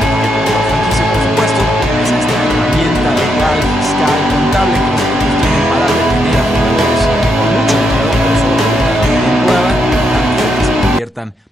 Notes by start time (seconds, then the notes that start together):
0.00 A1 A2 E3 A3 C#4 A4 G#5 C#6, kick, ride
0.04 E4
0.23 A3 C#4 E4 A4, ride
0.46 A1 E3 A3 C#4 E4 A4, snare, ride
0.68 A3 C#4 A4, kick, ride
0.91 A1 A2 E3 A3 C#4 E4 A4, kick, ride
1.14 A1 A3 C#4 E4, kick, ride
1.35 A1 E3 A3 C#4 A4, snare, ride
1.40 E4
1.58 A1 A3 C#4 E4 A4, kick, ride
1.80 B1 B2 F#3 A3 D#4 F#4 F#5 B5, kick, crash
2.03 B1 A3 D#4 F#4, ride
2.08 F#3
2.25 B1 B2 F#3 A3 D#4 F#4, snare, ride
2.50 A1 A3 D#4 F#4, kick, ride
2.72 B1 B2 F#3 A3 D#4 F#4, kick, ride
2.95 B1 F#3 A3 D#4, kick, ride
3.17 F#1 B2 F#3 A3 D#4 F#4, snare, ride
3.39 E2 F#3 A3 D#4 F#4, kick, ride
3.60 G1 G2 D3 G3 B3 D4 G4 F#5, kick, ride
3.84 G3 B3 D4 G4, ride
4.06 G1 D3 G3 B3 D4 G4, snare, ride
4.30 G3 B3 D4 G4, kick, ride
4.52 G1 G2 D3 G3 B3 D4 G4, kick, ride
4.74 G1 G3 B3 D4, kick, ride
4.96 G1 D3 G3 B3 D4 G4, snare, ride
5.19 D2 G3 B3 D4 G4, kick, ride
5.42 E1 E2 B2 E3 G#3 B3 E4, kick, crash
5.65 G#3 B3 E4
5.87 E1 E3 G#3 B3 E4, snare, open hi-hat
6.10 E1, kick
6.31 E1 E2 B2 E3 G#3 B3 E4, kick, open hi-hat
6.55 E3 G#3 B3 E4, kick
6.77 E1 E3 G#3 B3 E4, snare, open hi-hat
7.00 E1 G#3 B3 E4, kick
7.22 A1 A2 E3 A3 C#4 E4, kick, open hi-hat
7.45 A3 C#4 E4
7.67 A1 E3 A3 C#4 E4, snare, open hi-hat
7.90 A1, kick
8.12 A1 A2 E3 A3 C#4 E4, kick, open hi-hat
8.35 A3 C#4 E4, kick
8.57 A1 E3 A3 C#4 E4, snare, open hi-hat
8.79 A1 A3 C#4 E4, kick
9.02 B1 B2 F#3 A3 D#4 F#4, kick, crash
9.24 F#3 A3 D#4
9.46 B1 F#3 A3 D#4 F#4, snare, open hi-hat
9.70 B1, kick
9.92 B1 B2 F#3 A3 D#4 F#4, kick, open hi-hat
10.13 A3 D#4 F#4, kick
10.36 B1 B2 F#3 A3 D#4 F#4, snare, open hi-hat
10.59 F#1 F#3 A3 D#4, kick
10.81 G1 G2 D3 G3 B3 D4 G4, kick, open hi-hat